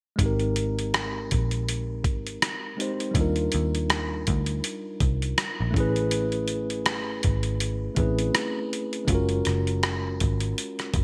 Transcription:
0.16 G#1 G#3 C4, kick, closed hi-hat
0.21 D#4 G4
0.26 A#4
0.40 closed hi-hat
0.56 closed hi-hat
0.79 closed hi-hat
0.94 cross-stick, closed hi-hat
1.31 A#1, kick, closed hi-hat
1.51 closed hi-hat
1.69 closed hi-hat
2.04 G#1, kick, closed hi-hat
2.27 closed hi-hat
2.42 cross-stick, closed hi-hat
2.77 G#3 C4 D#4 G4, closed hi-hat
2.82 C5
3.00 closed hi-hat
3.11 G3 D4, kick, closed hi-hat
3.16 D#2 D#4 F4
3.21 A#4
3.36 closed hi-hat
3.52 D#2, closed hi-hat
3.75 closed hi-hat
3.90 cross-stick, closed hi-hat
4.27 D2, kick, closed hi-hat
4.46 closed hi-hat
4.64 closed hi-hat
5.00 C2, kick, closed hi-hat
5.22 closed hi-hat
5.38 cross-stick, closed hi-hat
5.61 A#1
5.71 A3 C#4, kick
5.75 A1 E4 G#4, closed hi-hat
5.80 B4
5.96 closed hi-hat
6.11 closed hi-hat
6.32 closed hi-hat
6.48 closed hi-hat
6.70 closed hi-hat
6.86 cross-stick, closed hi-hat
7.23 G#1, kick, closed hi-hat
7.43 closed hi-hat
7.60 closed hi-hat
7.95 A1 A3 C4 E4 G#4, kick, closed hi-hat
8.00 C#4 B4
8.19 closed hi-hat
8.35 cross-stick, closed hi-hat
8.73 closed hi-hat
8.93 closed hi-hat
9.05 G#3 C#4, kick, closed hi-hat
9.09 F#1 F4 F#4
9.15 A#4
9.29 closed hi-hat
9.45 F#1, cross-stick, closed hi-hat
9.67 closed hi-hat
9.83 cross-stick, closed hi-hat
10.20 G#1, kick, closed hi-hat
10.40 closed hi-hat
10.58 closed hi-hat
10.79 cross-stick, closed hi-hat
10.94 F#1, kick, closed hi-hat

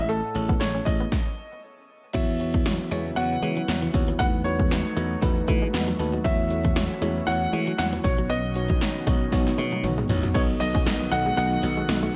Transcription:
Already playing: A1 A2 A3 E4 G#4 C#5
0.00 E5
0.09 A3 A4, closed hi-hat
0.34 A1 A3 E4 G#4 C#5, muted clean electric guitar stroke, closed hi-hat
0.49 B3, kick
0.60 A1 A3 E4 G#4 C#5, snare, closed hi-hat
0.75 C#4
0.85 A1 A3 E4 G#4 C#5 D#5, muted clean electric guitar stroke, kick, closed hi-hat
1.00 B3
1.12 kick, snare
2.13 E2 C#3 E3 F#3 B3 E4 F#4 C#5 E5, kick, closed hi-hat, crash
2.40 B3 E4 F#4 C#5, muted clean electric guitar stroke, closed hi-hat
2.54 E3, kick
2.65 B3 E4 F#4 C#5, snare, closed hi-hat
2.91 E2 G#3 B3 E4 F#4 C#5, closed hi-hat
3.16 E2 B3 E4 F#4 C#5 F#5, muted clean electric guitar stroke, closed hi-hat
3.42 E3 G#3 B3 E4 F#4 C#5, closed hi-hat
3.57 F#3
3.68 E2 B3 E4 F#4 C#5, snare, closed hi-hat
3.82 E3
3.93 D#2 B3 E4 F#4 C#5, muted clean electric guitar stroke, kick, open hi-hat
4.08 E3
4.19 E2 E3 F#3 A3 B3 D#4 F#4 B4 F#5, kick, closed hi-hat
4.44 A3 D#4 F#4 B4 C#5, muted clean electric guitar stroke, closed hi-hat
4.59 G#3, kick
4.70 A3 D#4 F#4 B4, snare, closed hi-hat
4.96 E2 A3 D#4 F#4 B4, closed hi-hat
5.21 E2 A3 D#4 F#4 B4, muted clean electric guitar stroke, kick, closed hi-hat
5.47 E3 A3 D#4 F#4 B4, kick, closed hi-hat
5.62 G#3
5.73 E2 A3 D#4 F#4 B4 F#5, snare, closed hi-hat
5.88 F#3
5.99 D#2 A3 D#4 F#4 B4 A5, muted clean electric guitar stroke, open hi-hat
6.14 F#3
6.24 E2 E3 F#3 A3 C#4 E4 F#4 C#5 E5, kick, closed hi-hat
6.50 A3 E4 F#4 C#5, muted clean electric guitar stroke, closed hi-hat
6.65 E3, kick
6.76 A3 E4 F#4 C#5, snare, closed hi-hat
7.01 E2 G#3 A3 E4 F#4 C#5, closed hi-hat
7.27 E2 A3 E4 F#4 C#5 F#5, muted clean electric guitar stroke, closed hi-hat
7.53 E3 G#3 A3 E4 F#4 C#5, closed hi-hat
7.67 F#3
7.78 E2 A3 E4 F#4 C#5 F#5, snare, closed hi-hat
7.93 E3
8.04 B1 B2 D#3 B3 C#4 D#4 F#4 C#5, muted clean electric guitar stroke, kick, open hi-hat
8.18 F#3
8.29 B3 D#5, closed hi-hat
8.55 B3 D#4 F#4 C#5, muted clean electric guitar stroke, closed hi-hat
8.70 F#3, kick
8.81 B3 D#4 F#4 C#5, snare, closed hi-hat, tambourine
9.06 B1 G#3 B3 D#4 F#4 C#5, kick, closed hi-hat
9.32 B1 B3 D#4 F#4 C#5, muted clean electric guitar stroke, kick, snare, closed hi-hat
9.47 snare
9.58 B2 G#3 B3 D#4 F#4 C#5, closed hi-hat, high tom
9.72 F#3, high tom
9.83 B1 B3 D#4 F#4 C#5, closed hi-hat, mid tom
9.98 G#3, mid tom
10.09 A1 B3 D#4 F#4 C#5, muted clean electric guitar stroke, floor tom, open hi-hat
10.23 F#3, floor tom
10.34 B1 B2 D#3 F#3 A3 B3 D#4 F#4 A4 C#5 D#5, kick, closed hi-hat, crash
10.60 B1 B3 D#4 F#4 A4 D#5, muted clean electric guitar stroke, closed hi-hat
10.75 C#4, kick
10.85 B1 B3 D#4 F#4 A4 D#5, snare, closed hi-hat, tambourine
11.00 muted clean electric guitar stroke
11.11 B1 B3 D#4 F#4 A4 D#5 F#5, closed hi-hat
11.26 G#3
11.37 B1 B3 D#4 F#4 A4 D#5 F#5, muted clean electric guitar stroke, closed hi-hat
11.62 B1 F#3 B3 D#4 F#4 A4 D#5, closed hi-hat
11.77 G#3
11.88 B1 B3 D#4 F#4 A4 D#5, snare, closed hi-hat, tambourine
12.03 A3

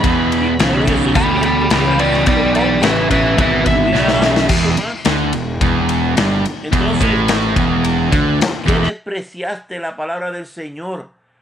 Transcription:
Already playing: B5
0.03 E2 B2, kick, ride
0.32 ride
0.59 B1 E2 C#3, snare, ride
0.87 E2 C#3, kick, ride
1.14 D2 E2 B2 G5 B5, kick, ride
1.43 G5 B5, ride
1.70 C#2 E2 C#3 G5 B5, snare, ride
1.99 E2 C#3 D5 G5, ride
2.14 snare
2.26 B1 E2 B2 D5 G5, kick, ride
2.55 D5 G5, ride
2.82 A1 E2 C#3 B4 E5, snare, ride
3.10 E2 C#3 B4 E5, kick, ride
3.37 G#1 E2 B2 B4, kick, ride
3.42 E5
3.66 E5, kick, ride
3.93 B1 E2 C#3, snare
4.08 snare
4.21 E2 C#3, snare
4.36 snare
4.48 E1 E2, kick, crash
4.77 muted overdriven electric guitar stroke, muted picked electric bass stroke, ride
5.05 D2 D3, snare, ride
5.33 E1 E2, ride
5.61 E1 E2, kick, ride
5.89 ride
6.16 G1 G2, snare, ride
6.45 ride
6.71 E1 E2, kick, ride
6.99 A1 A2, kick, ride
7.28 snare, ride
7.55 E1 E2, kick, ride
7.84 ride
8.11 D2 D3, kick, ride
8.39 muted overdriven electric guitar stroke, muted picked electric bass stroke, snare, ride
8.65 E1 E2, kick, ride
8.83 snare

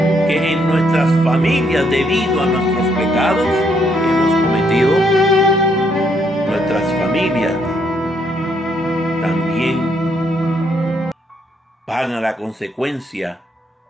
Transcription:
Already playing: E2 D4
0.01 E3 G3 B3
0.36 E3 G3 B3 E4
0.71 E3 G3
0.75 B3
1.07 E3 G3 B3
1.42 D#2 F#4
1.76 F#3 A3 B3
2.11 F#3 A3 B3
2.43 F#3 A3
2.48 B3
2.79 F#3 A3 B3
2.96 D#4
3.12 F#3 A3 B3
3.45 E2 G4
3.70 F#4
3.79 G3 B3
3.94 E4
4.11 G3 B3
4.43 A1 G4
4.76 G3 A3 C4
5.09 G3 A3 C4
5.42 G3 A3 C4
5.75 G3 A3 C4
5.94 D4
6.09 G3 A3 C4
6.47 B1 D#4
6.84 F#3 A3 B3
7.23 F#3 A3 B3
7.62 E2 E4
8.03 E3 G3 B3
8.43 E3 G3 B3
8.82 E3 G3 B3
9.24 E3 G3 B3
9.64 E3 G3 B3
10.05 E3 G3 B3
10.44 E3 G3 B3
10.65 C4
10.83 E3 G3
10.87 B3

